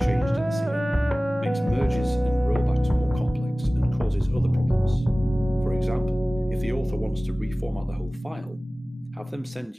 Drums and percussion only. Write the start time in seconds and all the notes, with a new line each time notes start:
0.01 cajon bass
0.22 cajon bass
0.37 cajon slap
0.71 cajon slap
0.93 cajon bass
1.11 cajon slap
1.44 cajon slap
1.81 cajon bass
2.18 cajon slap
2.56 cajon slap
2.90 cajon bass
3.11 cajon bass
3.27 cajon slap
3.61 cajon slap
3.83 cajon bass
4.01 cajon slap
4.21 cajon bass
4.33 cajon slap
4.70 cajon bass
5.06 cajon bass